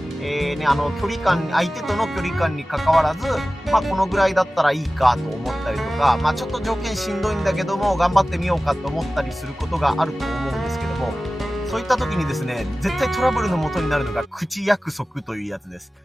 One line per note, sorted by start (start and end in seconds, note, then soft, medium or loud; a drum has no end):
0.00 0.22 F2 loud
0.00 0.39 C3 medium
0.00 2.16 D#3 medium
0.00 0.40 F3 medium
0.00 2.18 G3 medium
0.00 0.40 A#3 medium
0.00 2.17 A#3 medium
0.00 0.40 D#4 medium
0.00 2.17 F4 medium
0.00 0.40 G4 medium
0.11 ride medium
0.27 muted fretless electric bass stroke soft
0.40 0.72 F3 medium
0.40 kick medium
0.40 hi-hat pedal medium
0.40 ride medium
0.54 0.89 C3 medium
0.54 0.89 F3 medium
0.54 0.89 A#3 medium
0.54 0.90 D#4 medium
0.54 0.90 A4 medium
0.54 snare soft
0.54 ride medium
0.69 0.84 D#2 medium
0.69 1.28 A#3 medium
0.69 snare loud
0.69 ride medium
0.86 0.99 F2 medium
0.99 1.07 D#4 soft
0.99 1.07 G4 soft
0.99 kick medium
0.99 hi-hat pedal medium
0.99 ride medium
1.15 muted fretless electric bass stroke soft
1.15 kick medium
1.27 1.87 C3 medium
1.27 1.87 F3 medium
1.27 1.56 F3 medium
1.27 1.87 A#3 medium
1.27 1.85 D#4 loud
1.27 1.87 D#4 medium
1.27 1.87 G4 medium
1.27 ride medium
1.59 hi-hat pedal loud
1.59 ride medium
1.75 ride medium
1.84 2.28 C#4 loud
1.88 2.16 F2 medium
1.88 snare loud
1.88 ride medium
2.03 2.15 C3 medium
2.03 2.15 F3 medium
2.03 2.15 A#3 medium
2.03 2.15 D#4 medium
2.03 2.15 G4 medium
2.18 2.49 C#3 medium
2.18 3.67 E3 medium
2.18 2.49 F#3 medium
2.18 4.85 G#3 medium
2.18 2.49 B3 medium
2.18 3.67 B3 medium
2.18 2.49 E4 medium
2.18 4.85 F#4 medium
2.18 muted fretless electric bass stroke soft
2.18 kick medium
2.18 snare soft
2.18 hi-hat pedal medium
2.18 ride medium
2.29 2.44 F#4 medium
2.33 2.47 F#2 medium
2.76 2.89 F#1 loud
2.76 2.88 F#3 medium
2.76 2.87 B3 medium
2.76 2.87 C#4 medium
2.76 2.85 C#4 loud
2.76 kick medium
2.76 snare medium
2.93 3.04 F#1 medium
2.93 3.03 F#3 loud
2.93 3.03 B3 medium
2.93 3.00 C#4 loud
2.93 3.02 C#4 medium
2.93 kick medium
2.93 snare medium
3.21 3.33 F#1 medium
3.21 3.31 F#3 loud
3.21 3.31 B3 loud
3.21 3.31 C#4 loud
3.21 3.31 C#4 medium
3.21 kick medium
3.21 snare medium
3.35 3.49 F#1 medium
3.35 3.46 F#3 loud
3.35 3.46 B3 medium
3.35 3.46 C#4 loud
3.35 3.45 C#4 medium
3.35 kick loud
3.35 snare medium
3.64 3.78 A#1 medium
3.64 3.75 G#3 loud
3.64 3.75 A#3 loud
3.64 3.76 D4 loud
3.64 3.74 D4 medium
3.64 kick medium
3.64 snare medium
3.69 4.86 D3 medium
3.69 4.86 A#3 medium
3.80 3.93 A#1 medium
3.80 3.90 G#3 medium
3.80 3.90 A#3 loud
3.80 3.90 D4 loud
3.80 3.90 D4 medium
3.80 kick medium
3.80 snare medium
4.09 4.23 A#1 loud
4.09 4.20 G#3 medium
4.09 4.20 A#3 medium
4.09 4.20 D4 medium
4.09 kick medium
4.09 snare medium
4.15 4.21 D4 medium
4.85 5.13 D#2 loud
4.85 14.27 D#3 medium
4.85 14.27 F#3 medium
4.85 14.27 C#4 medium
4.85 14.27 F#4 medium
4.85 kick loud
4.85 hi-hat pedal medium
4.85 ride medium
5.02 snare soft
5.02 ride medium
5.14 5.62 D#3 loud
5.14 5.29 D#3 medium
5.14 5.62 G#3 medium
5.14 5.62 C#4 medium
5.14 5.62 F#4 loud
5.14 5.62 A#4 loud
5.14 snare soft
5.14 hi-hat pedal medium
5.32 ride medium
5.45 5.72 A#1 medium
5.45 5.76 C#4 medium
5.45 snare loud
5.45 hi-hat pedal medium
5.45 ride medium
5.62 ride medium
5.73 5.88 C#2 medium
5.73 5.86 D#3 medium
5.73 5.86 G#3 medium
5.73 5.86 C#4 medium
5.73 5.86 F#4 medium
5.73 5.87 G#4 medium
5.73 hi-hat pedal medium
5.77 6.34 A#3 loud
5.89 6.03 D#2 medium
5.89 ride medium
6.03 6.31 D#2 medium
6.03 hi-hat pedal medium
6.03 ride medium
6.20 kick medium
6.20 ride medium
6.32 6.68 D#3 medium
6.32 6.68 G#3 medium
6.32 6.68 C#4 medium
6.32 6.69 F#4 medium
6.32 6.69 C5 medium
6.32 hi-hat pedal medium
6.37 6.65 G#3 medium
6.50 kick medium
6.50 ride medium
6.62 6.90 A#1 loud
6.62 6.94 G#3 medium
6.62 snare loud
6.62 hi-hat pedal medium
6.62 ride medium
6.78 6.90 D#3 medium
6.78 6.90 G#3 medium
6.78 6.90 C#4 medium
6.78 6.91 F#4 medium
6.78 6.91 G#4 medium
6.78 ride medium
6.92 7.26 F#3 medium
6.92 7.01 F#4 soft
6.92 7.01 A#4 soft
6.92 kick medium
6.92 hi-hat pedal medium
7.09 snare soft
7.09 ride medium
7.23 7.50 D#2 loud
7.23 7.53 D#3 medium
7.23 kick loud
7.23 hi-hat pedal medium
7.23 ride medium
7.39 snare soft
7.39 ride medium
7.52 7.99 D#3 medium
7.52 7.67 D#3 medium
7.52 7.99 G#3 medium
7.52 7.99 C#4 medium
7.52 7.99 F#4 medium
7.52 7.99 C5 loud
7.52 snare soft
7.52 hi-hat pedal medium
7.68 ride medium
7.81 8.09 A#1 medium
7.81 snare loud
7.81 hi-hat pedal medium
7.81 ride medium
7.98 ride medium
8.11 8.26 C#2 medium
8.11 8.24 D#3 medium
8.11 8.24 G#3 medium
8.11 8.24 C#4 medium
8.11 8.24 F#4 medium
8.11 8.24 A#4 medium
8.11 hi-hat pedal medium
8.26 8.41 D#2 medium
8.26 8.34 F#4 soft
8.26 8.34 G#4 soft
8.26 ride medium
8.42 8.70 D#2 medium
8.42 hi-hat pedal medium
8.42 ride medium
8.57 kick medium
8.57 snare soft
8.57 ride medium
8.69 9.06 D#3 loud
8.69 9.05 G#3 medium
8.69 9.06 C#4 medium
8.69 9.06 F#4 loud
8.69 9.06 G#4 loud
8.69 hi-hat pedal medium
8.87 kick medium
8.87 ride medium
8.99 9.29 A#1 loud
8.99 9.28 F#5 medium
8.99 snare loud
8.99 hi-hat pedal medium
8.99 ride medium
9.16 9.28 D#3 medium
9.16 9.28 G#3 medium
9.16 9.28 C#4 medium
9.16 9.28 F#4 medium
9.16 9.28 C5 medium
9.16 ride medium
9.29 9.38 F#4 soft
9.29 9.38 A#4 soft
9.29 9.58 D#5 medium
9.29 kick medium
9.29 hi-hat pedal medium
9.46 snare soft
9.46 ride medium
9.60 9.88 D#2 loud
9.60 kick loud
9.60 hi-hat pedal medium
9.60 ride medium
9.76 snare soft
9.76 ride medium
9.89 10.37 D#3 loud
9.89 10.05 D#3 medium
9.89 10.37 G#3 loud
9.89 10.37 C#4 loud
9.89 10.37 F#4 loud
9.89 10.37 A#4 loud
9.89 hi-hat pedal medium
10.05 ride medium
10.20 10.47 A#1 medium
10.20 10.50 C#4 loud
10.20 snare loud
10.20 hi-hat pedal medium
10.20 ride medium
10.36 ride medium
10.50 10.64 C#2 medium
10.50 10.62 D#3 medium
10.50 10.63 G#3 medium
10.50 11.14 A#3 loud
10.50 10.63 C#4 medium
10.50 10.63 F#4 medium
10.50 10.63 A#4 medium
10.50 hi-hat pedal medium
10.66 10.79 D#2 medium
10.66 ride medium
10.80 11.08 D#2 medium
10.80 hi-hat pedal medium
10.80 ride medium
10.96 kick medium
10.96 snare soft
10.96 ride medium
11.09 11.45 D#3 medium
11.09 11.44 G#3 medium
11.09 11.39 G#3 medium
11.09 11.45 C#4 medium
11.09 11.45 F#4 medium
11.09 11.45 A#4 loud
11.09 hi-hat pedal medium
11.25 kick medium
11.25 ride medium
11.39 11.67 A#1 loud
11.39 11.72 G#3 loud
11.39 snare loud
11.39 hi-hat pedal medium
11.39 ride medium
11.54 11.66 D#3 medium
11.54 11.66 G#3 medium
11.54 11.66 C#4 medium
11.54 11.66 F#4 medium
11.54 11.66 G#4 medium
11.54 ride medium
11.69 11.99 F#3 medium
11.69 11.77 F#4 soft
11.69 11.78 C#5 soft
11.69 kick medium
11.69 hi-hat pedal medium
11.85 ride medium
11.98 12.26 D#2 loud
11.98 12.29 D#3 medium
11.98 kick loud
11.98 hi-hat pedal medium
11.98 ride medium
12.14 ride medium
12.28 12.43 D#3 medium
12.28 12.75 D#3 medium
12.28 12.75 G#3 medium
12.28 12.75 C#4 medium
12.28 12.75 F#4 medium
12.28 12.76 A#4 loud
12.28 snare soft
12.28 hi-hat pedal medium
12.43 ride medium
12.57 12.86 A#1 medium
12.57 snare loud
12.57 hi-hat pedal medium
12.57 ride medium
12.73 ride medium
12.87 13.03 C#2 medium
12.87 13.01 D#3 medium
12.87 13.00 G#3 medium
12.87 13.01 C#4 medium
12.87 13.50 F#4 loud
12.87 13.01 F#4 medium
12.87 13.01 A#4 medium
12.87 hi-hat pedal medium
13.02 13.17 D#2 medium
13.02 ride medium
13.17 13.45 D#2 medium
13.17 hi-hat pedal medium
13.17 ride medium
13.33 kick medium
13.33 snare soft
13.33 ride medium
13.47 13.83 D#3 medium
13.47 13.83 G#3 medium
13.47 13.83 C#4 medium
13.47 13.66 D#4 medium
13.47 13.83 F#4 medium
13.47 13.83 G#4 medium
13.47 hi-hat pedal medium
13.62 13.77 F#4 medium
13.62 kick medium
13.62 ride medium
13.77 14.04 A#1 loud
13.77 14.07 G#4 medium
13.77 snare loud
13.77 hi-hat pedal medium
13.77 ride medium
13.93 14.04 D#3 medium
13.93 14.04 G#3 medium
13.93 14.04 C#4 medium
13.93 14.05 F#4 medium
13.93 14.05 A#4 medium
13.93 ride medium
14.06 14.15 F#4 soft
14.06 14.27 G#4 medium
14.06 14.15 A#4 soft
14.06 kick medium
14.06 hi-hat pedal medium
14.23 snare soft
14.23 ride medium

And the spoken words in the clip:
えー、ね、あの、距離感、相手との距離感に関わらず、まあ、このぐらいだったらいいかと思ったりとか、まあ、ちょっと条件しんどいんだけども、頑張ってみようかって思ったりすることがあると思うんですけども、そういった時にですね、絶対トラブルの元になるのが口約束というやつです。